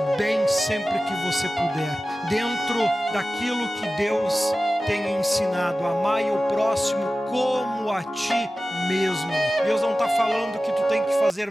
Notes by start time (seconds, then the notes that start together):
Already playing: F#3
0.06 C#3 C#5
0.15 B4
0.23 C#5
0.34 F#3 A#3 C#4 F#4
0.56 F#3 D#5
0.85 F#3 A#3 C#4 F#4 F5
1.09 C#3 F#5
1.33 F#3 A#3 C#4 F#4
1.57 F#3 A#3 C#4 F#4 F5
1.71 G#5
1.78 F#3 F#5
2.05 F#3 A#3 C#4 F#4 G#5
2.28 C#3 F#5
2.57 F#3 A#3 C#4 F#4
2.80 G#3 F5
3.07 G#3 B3 D#4 G#4 F#5
3.33 D#3
3.61 G#3 B3 D#4 G#4
3.83 G#3 D#5
4.08 G#3 B3 D#4 G#4 C#5
4.32 G#3 B3 D#4 G#4
4.53 D#3 F5
4.79 G#3 B3 D#4 G#4 D#5
5.03 G#3 C#5
5.30 G#3 B3 D#4 G#4
5.53 C#3 C#5
5.80 G#3 C#4 F4 G#4
6.06 C#3
6.32 G#3 C#4 F4 G#4
6.57 C#3
6.82 G#3 C#4 F4 G#4
7.05 G#3 C#4 F4 G#4
7.27 C#3
7.54 G#3 C#4 F4 G#4
7.79 C#3
8.05 G#3 C#4 F4 G#4
8.30 F#3 F5
8.56 A#3 C#4 F#4 A#4 F#5
8.80 C#3
9.08 A#3 C#4 F#4 A#4
9.31 F#3 D#5
9.57 A#3 C#4 F#4 A#4 C#5
9.79 A#3 C#4 F#4 A#4
10.03 C#3 F5
10.29 A#3 C#4 F#4 A#4 D#5
10.47 D#5
10.54 F#3 C#5
10.81 A#3 C#4 F#4 A#4
11.05 C#3 C#5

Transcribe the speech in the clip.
bem sempre que você puder, dentro daquilo que Deus tem ensinado, amai o próximo como a ti mesmo. Deus não está falando que tu tem que fazer